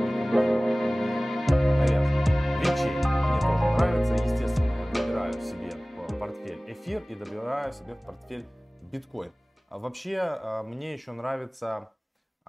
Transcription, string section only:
0.00 1.45 C3 medium
0.00 6.06 G#3 medium
0.00 1.44 A#3 medium
0.00 3.75 D#4 medium
0.00 6.06 F4 medium
1.48 3.77 C#3 medium
1.48 3.77 C5 medium
3.79 6.08 A#3 medium
3.79 10.67 C4 medium
3.79 8.37 D#4 medium
6.10 8.39 G#3 medium
6.10 10.68 A#3 medium
6.10 8.39 G4 medium
8.41 10.69 D#3 medium
8.41 10.69 F4 loud
8.41 10.69 D5 medium

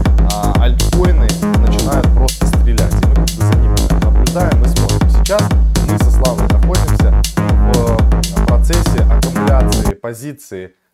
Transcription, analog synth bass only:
0.18 0.26 G#1 medium
0.43 0.51 G#1 medium
0.80 0.88 G#1 loud
0.93 1.01 G#1 medium
1.17 1.25 G#1 medium
1.42 1.80 G#2 medium
1.79 1.88 G#1 medium
1.92 2.00 G#1 medium
2.17 2.25 G#1 medium
2.41 2.49 G#1 medium
2.78 2.87 G#1 medium
2.91 2.99 G#1 medium
3.16 3.24 G#1 medium
3.41 3.79 G#2 medium
3.77 3.86 G#1 medium
3.90 3.98 G#1 medium
4.15 4.23 G#1 medium
4.40 4.48 G#1 medium
4.77 4.85 G#1 loud
4.89 4.97 G#1 medium
5.14 5.22 G#1 medium
5.39 5.47 G#2 medium
5.76 5.84 G#1 medium
5.88 5.97 G#2 medium
6.13 6.21 G#1 medium
6.38 6.46 G#1 medium
6.75 6.83 G#1 loud
6.88 6.96 G#1 medium
7.12 7.21 G#1 medium
7.37 7.76 G#2 medium
7.74 7.83 G#1 loud
7.87 7.95 G#1 medium
8.12 8.20 G#1 medium
8.36 8.44 G#1 medium
8.73 8.82 G#1 loud
8.86 8.94 G#1 medium
9.11 9.19 G#1 medium
9.36 9.74 G#2 medium
9.72 9.81 G#1 loud
9.85 9.91 G#1 medium

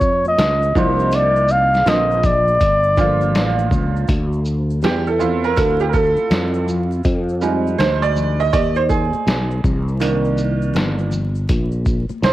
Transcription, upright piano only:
0.75 1.71 F3 medium
0.75 1.71 A#3 medium
0.75 1.70 D4 medium
0.75 1.71 D#4 medium
1.86 2.15 D3 medium
1.86 2.16 F3 medium
1.86 2.16 A#3 medium
1.86 2.16 C4 medium
2.98 4.03 D3 medium
2.98 4.04 F3 medium
2.98 4.04 A#3 medium
2.98 4.04 F4 medium
4.84 5.08 G4 medium
5.07 5.45 A4 medium
5.19 7.01 C4 soft
5.19 7.01 E4 medium
5.19 7.00 F4 medium
5.44 5.57 A#4 medium
5.56 5.79 A4 medium
5.80 5.84 G4 medium
5.89 5.94 A#4 medium
5.93 6.64 A4 loud
7.41 8.49 G3 medium
7.41 8.49 G#3 soft
7.41 8.49 D#4 medium
7.78 8.03 C5 medium
8.02 8.41 D5 medium
8.40 8.53 D#5 medium
8.53 8.75 D5 medium
8.76 8.81 C5 medium
8.89 9.60 G#4 medium
10.00 11.08 D#3 medium
10.00 11.08 A#3 soft
10.00 11.08 D4 medium
12.24 12.33 C5 medium

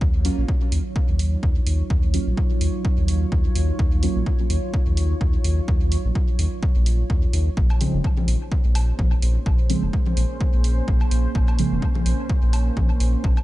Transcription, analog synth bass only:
0.01 0.30 D#2 medium
0.38 0.45 A#1 medium
0.72 0.80 D#2 medium
1.09 1.37 D#2 medium
1.43 1.59 D#2 medium
1.67 1.83 D#2 medium
1.90 2.19 D#2 medium
2.27 2.34 A#1 medium
2.61 2.69 D#2 medium
2.98 3.26 D#2 medium
3.32 3.48 D#2 medium
3.56 3.72 D#2 medium
3.79 4.08 D#2 loud
4.16 4.23 A#1 medium
4.50 4.58 D#2 medium
4.87 5.15 D#2 medium
5.21 5.37 D#2 medium
5.44 5.61 D#2 medium
5.68 5.97 D#2 loud
6.05 6.12 A#1 medium
6.39 6.47 D#2 medium
6.76 7.04 A#1 medium
7.10 7.26 D#2 medium
7.33 7.49 D#2 loud
7.57 7.86 A#1 loud
7.94 8.01 F1 medium
8.28 8.36 A#1 medium
8.65 8.93 A#1 medium
8.99 9.15 A#1 medium
9.22 9.38 A#1 medium
9.46 9.75 A#1 loud
9.83 9.90 F1 medium
10.17 10.25 A#1 medium
10.54 10.82 A#1 medium
10.88 11.04 A#1 medium
11.11 11.27 A#1 medium
11.35 11.64 A#1 loud
11.72 11.79 F1 medium
12.06 12.14 A#1 medium
12.43 12.71 A#1 medium
12.77 12.93 A#1 medium
13.00 13.16 A#1 medium
13.24 13.44 A#1 loud

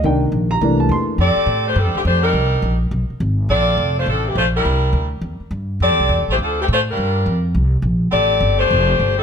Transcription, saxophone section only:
1.20 1.63 C4 medium
1.20 1.63 G4 medium
1.20 1.63 A4 loud
1.20 1.64 D5 loud
1.67 1.78 A3 medium
1.67 1.77 D4 medium
1.67 1.78 G4 medium
1.67 1.78 C5 loud
1.77 1.95 G3 medium
1.77 1.95 C4 medium
1.77 1.96 D4 medium
1.77 1.96 A4 loud
1.96 2.01 D3 medium
1.96 2.01 A3 medium
1.96 2.01 C4 medium
1.96 2.01 G4 medium
2.06 2.23 A3 medium
2.06 2.22 D4 medium
2.06 2.23 G4 medium
2.06 2.23 C5 loud
2.23 2.77 G3 medium
2.23 2.77 D4 medium
2.23 2.77 D#4 medium
2.23 2.77 A#4 loud
3.50 3.94 C4 loud
3.50 3.94 F4 loud
3.50 3.94 A4 loud
3.50 3.94 D5 loud
3.99 4.09 A3 medium
3.99 4.08 D4 medium
3.99 4.09 F4 medium
3.99 4.09 C5 loud
4.09 4.25 F3 medium
4.09 4.25 C4 medium
4.09 4.25 D4 medium
4.09 4.25 A4 loud
4.27 4.37 E3 medium
4.27 4.37 A3 medium
4.27 4.38 C4 medium
4.27 4.37 G4 medium
4.38 4.46 A3 medium
4.38 4.46 D4 medium
4.38 4.46 F4 medium
4.38 4.46 C5 loud
4.56 5.09 G3 medium
4.56 5.09 D4 medium
4.56 5.09 E4 medium
4.56 5.09 A#4 medium
5.82 6.25 C4 medium
5.82 6.25 G4 loud
5.82 6.26 A4 loud
5.82 6.26 D5 loud
6.31 6.35 A3 medium
6.31 6.36 E4 medium
6.31 6.36 G4 medium
6.31 6.35 C5 loud
6.41 6.57 F3 medium
6.41 6.57 C4 medium
6.41 6.58 D4 medium
6.41 6.58 A4 medium
6.61 6.65 E3 medium
6.61 6.65 A3 medium
6.61 6.65 C4 medium
6.61 6.65 G4 medium
6.72 6.80 A3 medium
6.72 6.80 D4 medium
6.72 6.79 F4 medium
6.72 6.80 C5 loud
6.90 7.42 G3 medium
6.90 7.42 D4 medium
6.90 7.42 F4 medium
6.90 7.42 A#4 medium
8.11 8.56 C4 loud
8.11 8.56 G4 loud
8.11 8.55 A4 loud
8.11 8.56 D5 loud
8.59 9.13 A3 loud
8.59 9.13 D4 loud
8.59 9.13 G4 loud
8.59 9.13 C5 loud
9.17 9.23 G3 medium
9.17 9.23 C4 medium
9.17 9.23 D#4 medium
9.17 9.23 A4 loud

